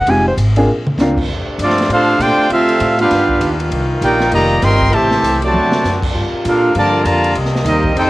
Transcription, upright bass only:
0.06 0.36 F1 medium
0.37 0.67 G#1 loud
0.69 0.97 A#1 medium
0.97 1.27 D2 loud
1.28 1.45 F2 medium
1.47 muted upright bass stroke soft
1.58 1.88 G2 medium
1.89 2.18 A2 medium
2.19 2.36 A#2 loud
2.37 muted upright bass stroke soft
2.50 2.79 D3 medium
2.80 3.10 A2 loud
3.11 3.40 G2 medium
3.41 3.70 D#2 loud
3.71 4.01 C2 medium
4.01 4.31 A#1 loud
4.32 4.62 F1 medium
4.62 4.92 G1 loud
4.92 5.22 A1 medium
5.23 5.52 C2 loud
5.54 5.71 D2 medium
5.72 muted upright bass stroke soft
5.84 6.13 F#2 loud
6.14 6.31 G2 medium
6.33 muted upright bass stroke soft
6.45 6.74 A#2 loud
6.75 7.04 G2 medium
7.04 7.34 F2 loud
7.35 7.64 C2 medium
7.65 7.95 D#2 loud
7.95 8.10 F2 medium

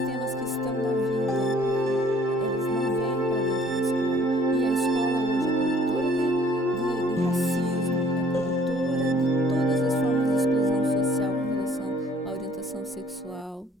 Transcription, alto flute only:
0.73 1.33 A4 loud
1.32 2.49 G4 medium
2.47 3.36 F4 medium
3.65 5.43 C4 loud
5.41 5.95 D#4 medium
5.94 6.03 G4 medium
6.01 7.77 F4 medium
8.38 11.96 C4 medium

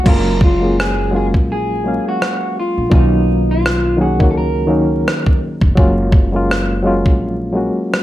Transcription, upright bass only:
0.06 1.30 F#1 loud
1.35 1.97 A#1 medium
2.78 2.90 A#1 medium
2.92 4.21 B1 loud
4.21 5.02 C#2 medium
5.62 5.75 F1 medium
5.78 7.02 F#1 loud
7.06 7.68 A#1 medium

